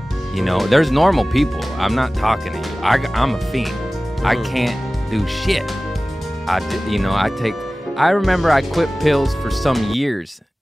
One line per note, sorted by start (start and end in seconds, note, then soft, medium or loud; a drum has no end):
0.00 0.13 D#3 medium
0.00 0.10 A#3 medium
0.00 0.13 D#4 medium
0.00 0.13 G4 medium
0.00 0.12 A#4 medium
0.00 0.13 A#4 medium
0.10 0.84 F#1 medium
0.10 2.12 C#3 medium
0.10 2.13 F#3 medium
0.10 0.45 A#3 medium
0.10 4.14 A#3 medium
0.10 0.45 C#4 medium
0.10 0.45 F#4 medium
0.10 2.12 F#4 medium
0.10 0.35 C#5 medium
0.10 kick medium
0.10 crash medium
0.23 closed hi-hat soft
0.36 0.89 C5 medium
0.36 closed hi-hat medium
0.48 0.72 A#3 medium
0.48 0.72 C#4 medium
0.48 0.72 F4 medium
0.48 closed hi-hat soft
0.60 snare loud
0.60 clap medium
0.60 tambourine medium
0.74 1.09 A#3 medium
0.74 1.09 C#4 medium
0.74 1.09 F#4 medium
0.87 1.35 C#2 medium
0.87 1.50 C#5 medium
0.87 kick medium
0.87 closed hi-hat medium
1.00 closed hi-hat soft
1.12 1.36 A#3 medium
1.12 1.35 C#4 medium
1.12 1.36 F#4 medium
1.12 kick medium
1.12 closed hi-hat medium
1.38 1.86 C#2 medium
1.38 1.73 A#3 medium
1.38 1.73 C#4 medium
1.38 1.73 F#4 medium
1.38 kick medium
1.38 closed hi-hat medium
1.51 1.91 C#5 medium
1.51 closed hi-hat soft
1.62 snare loud
1.62 clap medium
1.62 tambourine medium
1.76 2.11 A#3 medium
1.76 2.11 C#4 medium
1.76 2.11 F#4 medium
1.89 2.13 C#2 medium
1.89 2.01 A#4 medium
1.89 closed hi-hat medium
2.02 closed hi-hat soft
2.14 2.87 D#2 medium
2.14 7.18 D#3 medium
2.14 2.87 D#3 medium
2.14 5.92 G3 medium
2.14 2.49 D#4 medium
2.14 4.15 F4 medium
2.14 2.49 F4 medium
2.14 2.49 G4 medium
2.14 2.54 C5 medium
2.14 kick loud
2.14 closed hi-hat medium
2.40 closed hi-hat medium
2.52 2.76 D#4 medium
2.52 2.76 F4 medium
2.52 2.76 G4 medium
2.52 2.93 A#4 medium
2.52 closed hi-hat medium
2.64 snare loud
2.64 clap medium
2.64 tambourine medium
2.78 3.13 D#4 medium
2.78 3.12 F4 medium
2.78 3.13 G4 medium
2.91 3.38 A#1 medium
2.91 3.15 C#5 medium
2.91 closed hi-hat medium
3.04 closed hi-hat soft
3.16 3.39 D#4 medium
3.16 3.39 F4 medium
3.16 3.39 A#4 medium
3.16 3.69 D#5 loud
3.16 kick medium
3.16 closed hi-hat medium
3.29 closed hi-hat soft
3.41 3.89 A#1 medium
3.41 3.76 D#4 medium
3.41 3.76 F4 medium
3.41 3.76 A#4 medium
3.41 kick medium
3.41 closed hi-hat medium
3.54 closed hi-hat soft
3.66 3.91 C5 medium
3.66 snare loud
3.66 clap medium
3.66 tambourine medium
3.80 4.14 D#4 medium
3.80 4.14 F4 medium
3.80 4.15 A#4 medium
3.92 4.16 A#1 medium
3.92 4.19 A#4 medium
3.92 closed hi-hat medium
4.05 closed hi-hat medium
4.17 4.90 C2 loud
4.17 4.90 C3 medium
4.17 5.94 C4 medium
4.17 4.52 C4 medium
4.17 4.52 D#4 medium
4.17 5.94 G4 medium
4.17 4.53 G4 medium
4.17 4.45 C5 medium
4.17 kick loud
4.17 closed hi-hat medium
4.30 closed hi-hat soft
4.43 5.22 A#4 medium
4.43 closed hi-hat medium
4.56 4.79 C4 medium
4.56 4.79 D#4 medium
4.56 4.79 G4 medium
4.56 closed hi-hat medium
4.67 snare loud
4.67 clap medium
4.67 tambourine medium
4.81 5.16 C4 medium
4.81 5.16 D#4 medium
4.81 5.16 G4 medium
4.81 closed hi-hat soft
4.94 5.41 G1 medium
4.94 kick medium
4.94 closed hi-hat medium
5.07 closed hi-hat soft
5.19 5.42 C4 medium
5.19 5.42 D#4 medium
5.19 5.42 G4 medium
5.19 5.56 C5 medium
5.19 kick medium
5.19 closed hi-hat medium
5.32 closed hi-hat soft
5.44 5.97 G1 medium
5.44 5.79 C4 medium
5.44 5.79 D#4 medium
5.44 5.80 G4 medium
5.44 kick medium
5.44 closed hi-hat medium
5.57 5.94 C5 medium
5.57 closed hi-hat medium
5.69 snare loud
5.69 clap medium
5.69 tambourine medium
5.82 5.95 C4 medium
5.82 5.94 D#4 medium
5.82 5.96 A#4 medium
5.95 6.19 D#2 medium
5.95 6.68 D#3 medium
5.95 8.22 G#3 medium
5.95 6.53 A#3 medium
5.95 7.22 A#3 medium
5.95 6.53 D#4 medium
5.95 6.53 G#4 medium
5.95 7.22 G#4 medium
5.95 6.21 A#4 medium
5.95 kick loud
5.95 closed hi-hat medium
6.08 closed hi-hat soft
6.21 6.93 D#2 medium
6.21 6.61 A#4 medium
6.21 closed hi-hat medium
6.34 closed hi-hat soft
6.47 closed hi-hat medium
6.59 6.82 A#3 medium
6.59 6.82 D#4 medium
6.59 6.82 G4 medium
6.59 6.95 C5 medium
6.59 snare soft
6.59 closed hi-hat medium
6.71 snare loud
6.71 clap medium
6.71 tambourine medium
6.84 7.19 A#3 medium
6.84 7.19 D#4 medium
6.84 7.19 G#4 medium
6.84 closed hi-hat soft
6.97 7.21 A#1 medium
6.97 7.24 C#5 medium
6.97 kick medium
6.97 closed hi-hat medium
7.10 closed hi-hat medium
7.23 7.95 C#3 medium
7.23 8.23 C#3 medium
7.23 8.24 B3 medium
7.23 7.46 C#4 medium
7.23 7.46 F4 medium
7.23 8.24 F4 medium
7.23 7.46 B4 medium
7.23 7.71 D5 medium
7.47 7.82 C#4 medium
7.47 7.82 F4 medium
7.47 7.82 B4 medium
7.86 8.21 C#4 medium
7.86 8.21 F4 medium
7.86 8.21 G#4 loud
8.23 8.97 F#1 loud
8.23 9.94 C#3 medium
8.23 9.94 F#3 medium
8.23 9.94 A3 medium
8.23 8.58 C#4 medium
8.23 8.58 E4 medium
8.23 9.94 E4 medium
8.23 8.59 F#4 medium
8.23 8.59 A4 medium
8.23 kick loud
8.23 crash loud
8.50 closed hi-hat medium
8.62 8.97 C#4 medium
8.62 8.97 E4 medium
8.62 8.97 F#4 medium
8.62 8.97 G#4 medium
8.62 snare soft
8.62 closed hi-hat medium
8.74 9.28 A4 medium
8.74 snare loud
8.74 clap medium
8.88 closed hi-hat soft
9.00 9.24 F#1 loud
9.00 9.46 C#4 medium
9.00 9.46 E4 medium
9.00 9.46 F#4 medium
9.00 9.47 A4 medium
9.00 closed hi-hat medium
9.13 closed hi-hat medium
9.25 9.94 F#1 loud
9.25 9.74 C#5 loud
9.25 kick medium
9.25 closed hi-hat medium
9.50 9.86 C#4 medium
9.50 9.86 E4 medium
9.50 9.86 F#4 medium
9.50 9.86 A4 medium
9.50 kick loud
9.50 closed hi-hat medium
9.64 closed hi-hat medium
9.76 9.94 C#5 loud
9.76 snare loud
9.76 clap medium
9.89 9.94 C#4 medium
9.89 9.94 E4 medium
9.89 9.94 F#4 medium
9.89 9.94 A4 medium
9.89 closed hi-hat soft